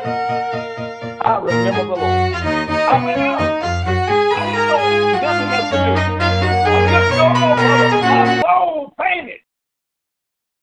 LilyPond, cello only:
\new Staff \with { instrumentName = "Cello" } { \clef bass \time 3/4 \key aes \dorian \tempo 4 = 128 bes,8 bes,8 bes,8 bes,8 bes,8 bes,8 | bes,8 aes,8 ges,8. f,16 ees,8 ees,8 | ces8 des,8 ees,8 f,8 ges,8 aes,8 | aes,4 aes,4 aes,4 |
ges,4 ges,4 ges,4 | ces4 ces4 bes,4 | }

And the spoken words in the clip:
I remember the Lord. I went out. I didn't know nothing else to do. I couldn't go no further. My soul fainted